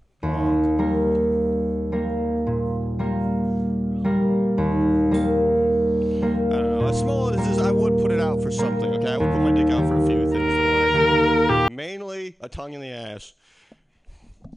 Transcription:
0.23 harp D#2
0.79 harp G3 A#3 A#4
1.92 harp G3 A#3 A#4
2.47 harp A#2
2.99 harp G3 A#3 A#4
4.04 harp G3 A#3 A#4
4.58 harp D#2
5.11 harp G3 A#3 A#4
6.22 harp G3 A#3 A#4
6.80 harp A#2
7.37 harp G3 A#3 A#4
8.58 harp G3 A#3 A#4
9.20 harp D#2
9.77 harp D#3 A#3 G4
10.37 viola A#4
10.93 harp D#3 A#3 G4
11.49 harp A#2, viola G4

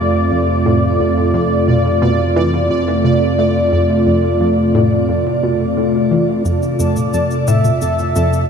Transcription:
Already playing: synth arpeggio sound F2, sub bass F2, analog synth pad C3 A3 F4 D5, synth texture D5
0.32 synth arpeggio sound F2
0.66 synth arpeggio sound A2
1.00 synth arpeggio sound F2
1.34 synth arpeggio sound F2
1.68 synth arpeggio sound B2
2.02 synth arpeggio sound B2
2.36 synth arpeggio sound E3
2.70 synth arpeggio sound F2
3.04 synth arpeggio sound C3
3.39 synth arpeggio sound A3
3.73 synth arpeggio sound F2
4.07 synth arpeggio sound F2
4.41 synth arpeggio sound F2
4.75 synth arpeggio sound A2
5.09 synth arpeggio sound F2
5.43 synth arpeggio sound B2
5.77 synth arpeggio sound A2
6.11 synth arpeggio sound E3
6.45 sub bass F2, synth arpeggio sound F2, synth texture A4 A5, cabasa
6.63 cabasa
6.79 synth arpeggio sound F2, soft synth lead D5, cabasa
6.96 high tom, cabasa
7.13 synth arpeggio sound F2, cabasa
7.31 cabasa
7.45 synth arpeggio sound A2, analog synth pad A4, soft synth lead E5, cabasa
7.64 high tom, cabasa
7.81 synth arpeggio sound F2, cabasa
7.99 cabasa
8.16 synth arpeggio sound F2, cabasa
8.33 cabasa

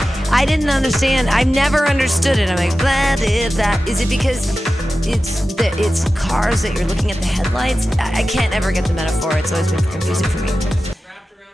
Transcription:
Already playing: wobble bass E1, analog synth pad G3 E4 D5
0.01 kick, snare, clap, closed hi-hat, cabasa, shaker
0.14 wobble bass G1, closed hi-hat, cabasa
0.25 open hi-hat, shaker
0.37 closed hi-hat, cabasa
0.48 wobble bass G1, kick, closed hi-hat, cabasa, shaker
0.61 closed hi-hat, cabasa
0.71 open hi-hat, shaker
0.84 synth pluck A4, snare, closed hi-hat, cabasa
0.94 synth pluck A4, kick, snare, clap, closed hi-hat, cabasa, shaker
1.07 wobble bass E1, cross-stick, closed hi-hat, cabasa
1.18 open hi-hat, shaker
1.30 closed hi-hat, cabasa
1.41 wobble bass E1, kick, closed hi-hat, cabasa, shaker
1.53 wobble bass G1, snare, closed hi-hat, cabasa
1.64 open hi-hat, shaker
1.77 closed hi-hat, cabasa
1.87 kick, snare, clap, closed hi-hat, cabasa, shaker
2.00 wobble bass E2, cross-stick, snare, closed hi-hat, cabasa
2.10 open hi-hat, shaker
2.23 synth pluck G4, closed hi-hat, cabasa
2.34 wobble bass E2, synth pluck G4, kick, closed hi-hat, cabasa, shaker
2.47 closed hi-hat, cabasa
2.57 wobble bass E2, cross-stick, open hi-hat, shaker
2.70 closed hi-hat, cabasa
2.80 wobble bass E1, kick, snare, clap, closed hi-hat, cabasa, shaker
2.93 wobble bass E1, closed hi-hat, cabasa
3.04 cross-stick, open hi-hat, shaker
3.16 wobble bass E1, snare, closed hi-hat, cabasa
3.27 wobble bass E1, kick, closed hi-hat, cabasa, shaker
3.40 wobble bass E1, snare, closed hi-hat, cabasa
3.50 open hi-hat, shaker
3.63 wobble bass E1, closed hi-hat, cabasa
3.73 kick, snare, clap, closed hi-hat, cabasa, shaker
3.86 wobble bass G1, closed hi-hat, cabasa
3.97 open hi-hat
4.10 closed hi-hat, cabasa
4.20 wobble bass G1, kick, closed hi-hat, cabasa, shaker
4.33 closed hi-hat, cabasa
4.43 open hi-hat, shaker
4.56 synth pluck A4, snare, closed hi-hat, cabasa
4.66 synth pluck A4, kick, snare, clap, closed hi-hat, cabasa, shaker
4.79 wobble bass E1, cross-stick, closed hi-hat, cabasa
4.90 open hi-hat, shaker
5.03 closed hi-hat, cabasa
5.13 wobble bass E1, kick, closed hi-hat, cabasa, shaker
5.26 wobble bass G1, snare, closed hi-hat, cabasa
5.36 open hi-hat, shaker
5.49 closed hi-hat, cabasa
5.59 kick, snare, clap, closed hi-hat, cabasa, shaker
5.72 wobble bass E2, cross-stick, snare, closed hi-hat, cabasa
5.83 open hi-hat, shaker
5.96 closed hi-hat, cabasa
6.06 wobble bass F#1, kick, closed hi-hat, cabasa, shaker
6.19 closed hi-hat, cabasa
6.29 wobble bass E1, cross-stick, open hi-hat, shaker
6.42 closed hi-hat, cabasa
6.52 kick, snare, clap, closed hi-hat, cabasa, shaker
6.65 closed hi-hat, cabasa
6.76 wobble bass E1, cross-stick, open hi-hat, shaker
6.88 snare, closed hi-hat, cabasa
6.99 wobble bass F#1, analog synth pad A3 F#4 C5, ambient pad C4, kick, closed hi-hat, cabasa, shaker
7.11 wobble bass F#1, ambient pad A4 F#5, snare, closed hi-hat, cabasa
7.22 open hi-hat, shaker
7.33 wobble bass F#1, ambient pad F#4, closed hi-hat, cabasa
7.45 kick, snare, clap, closed hi-hat, cabasa, shaker
7.58 wobble bass A1, closed hi-hat, cabasa
7.69 open hi-hat, shaker
7.82 closed hi-hat, cabasa
7.92 wobble bass A1, kick, closed hi-hat, cabasa, shaker
8.05 closed hi-hat, cabasa
8.15 open hi-hat, shaker
8.28 synth pluck A4, snare, closed hi-hat, cabasa
8.38 synth pluck A4, kick, snare, clap, closed hi-hat, cabasa, shaker
8.51 wobble bass F#1, cross-stick, closed hi-hat, cabasa
8.62 open hi-hat, shaker
8.75 closed hi-hat, cabasa
8.85 wobble bass F#1, kick, closed hi-hat, cabasa, shaker
8.98 wobble bass A1, snare, closed hi-hat, cabasa
9.08 open hi-hat, shaker
9.21 closed hi-hat, cabasa
9.32 kick, snare, clap, closed hi-hat, cabasa, shaker
9.44 wobble bass F#2, cross-stick, snare, closed hi-hat, cabasa
9.55 open hi-hat, shaker
9.68 synth pluck F#4, closed hi-hat, cabasa
9.78 wobble bass F#2, synth pluck F#4, kick, closed hi-hat, cabasa, shaker
9.91 closed hi-hat, cabasa
10.01 wobble bass F#2, cross-stick, open hi-hat, shaker
10.14 closed hi-hat, cabasa
10.25 wobble bass F#1, kick, snare, clap, closed hi-hat, cabasa, shaker
10.37 wobble bass F#1, closed hi-hat, cabasa
10.47 cross-stick, open hi-hat, shaker
10.60 wobble bass F#1, ambient pad E5, snare, closed hi-hat, cabasa
10.71 wobble bass F#1, analog synth pad E4, kick, closed hi-hat, cabasa, shaker
10.84 wobble bass F#1, snare, closed hi-hat, cabasa

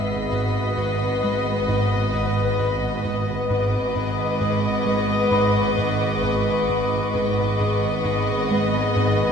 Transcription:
Already playing: synth drone G#1, double bass section G#1, analog synth bass G#2, cello section G#2, violin section B3 B4 D#5 B6 C7, synth texture F#4 B4 D#5
0.32 analog synth bass G#2
0.77 analog synth bass G#2
1.24 analog synth bass G#3
1.69 analog synth bass G#2
2.14 analog synth bass G#2
2.60 analog synth bass G#2
3.05 analog synth bass G#2
3.48 synth drone G#1, double bass section G#1, cello section G#2, analog synth bass G#2, violin section B3 B4 D#5 B5 D6, synth texture G#4 B4 D#5
3.96 analog synth bass G#2
4.40 analog synth bass G#2, violin section C#6
4.86 analog synth bass G#3
5.31 analog synth bass G#2, celesta B5
5.78 analog synth bass G#2
6.23 analog synth bass G#2
6.69 analog synth bass G#2
7.13 synth drone G#1, double bass section G#1, cello section G#2, analog synth bass G#2, violin section B3 B4 D#5, synth texture G#4 B4 D#5
7.61 analog synth bass G#2
8.05 analog synth bass G#2
8.51 analog synth bass G#3
8.96 analog synth bass G#2

